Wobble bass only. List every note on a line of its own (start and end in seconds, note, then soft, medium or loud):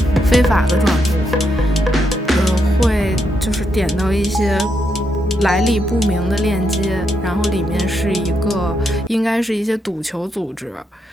0.00 0.15 C#2 loud
0.16 0.51 C#2 loud
0.52 1.22 C#2 medium
1.23 1.57 C#2 loud
1.58 2.10 G#1 medium
2.29 2.99 C#2 loud
3.00 8.67 C#2 medium
8.68 9.07 C#2 medium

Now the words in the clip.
非法的转播，呃，会就是点到一些。来历不明的链接，然后里面是一个，应该是一些赌球组织，